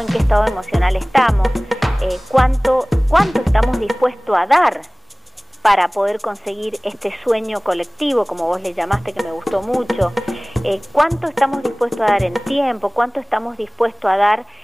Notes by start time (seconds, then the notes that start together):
0.08 snare, shaker
0.20 kick, low conga, shaker
0.36 shaker
0.47 cross-stick, shaker
0.63 shaker
0.74 kick, high bongo, shaker
0.90 shaker
1.01 high bongo, shaker
1.17 cross-stick, high bongo, low bongo, shaker
1.28 kick, low conga, shaker
1.44 cross-stick, shaker
1.55 low bongo, shaker
1.71 cross-stick, shaker
1.83 kick, clap, high bongo, low conga, shaker
1.99 shaker
2.10 open hi-hat, shaker
2.26 shaker
2.38 kick, low conga, shaker
2.53 shaker
2.65 cross-stick, shaker
2.81 shaker
2.92 kick, high bongo, shaker
3.08 shaker
3.19 snare, high bongo, shaker
3.35 cross-stick, high bongo, low bongo, shaker
3.47 kick, low conga, shaker
3.63 cross-stick, shaker
3.73 low bongo, shaker
3.90 cross-stick, shaker
4.56 shaker
4.72 shaker
4.83 shaker
5.10 shaker
5.26 shaker
5.38 shaker
5.53 shaker
5.65 shaker
5.81 shaker
5.92 shaker
6.08 shaker
6.20 shaker
6.35 shaker
6.47 shaker
6.63 shaker
6.74 shaker
6.90 shaker
7.01 shaker
7.28 shaker
7.44 shaker
7.56 shaker
7.71 shaker
7.83 shaker
7.99 shaker
8.10 shaker
8.26 shaker
8.37 shaker
8.53 shaker
8.65 shaker
8.81 shaker
8.92 low conga, shaker
9.08 shaker
9.19 cross-stick, shaker
9.47 high bongo, shaker
9.62 shaker
9.74 high bongo, low bongo, shaker
9.89 cross-stick, low bongo, shaker
10.01 low conga, shaker
10.17 cross-stick, shaker
10.28 low bongo, shaker
10.44 shaker
10.56 high bongo, low conga, shaker
10.71 shaker
10.83 shaker
10.99 shaker
11.11 low conga, shaker
11.26 shaker
11.37 cross-stick, shaker
11.53 low bongo, shaker
11.65 high bongo, shaker
11.81 shaker
11.92 high bongo, low bongo, shaker
12.08 cross-stick, low bongo, shaker
12.19 low conga, shaker
12.35 cross-stick, shaker
12.46 low bongo, shaker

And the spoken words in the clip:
En qué estado emocional estamos, eh, cuánto, cuánto estamos dispuestos a dar para poder conseguir este sueño colectivo, como vos le llamaste, que me gustó mucho, eh, cuánto estamos dispuestos a dar en tiempo, cuánto estamos dispuestos a dar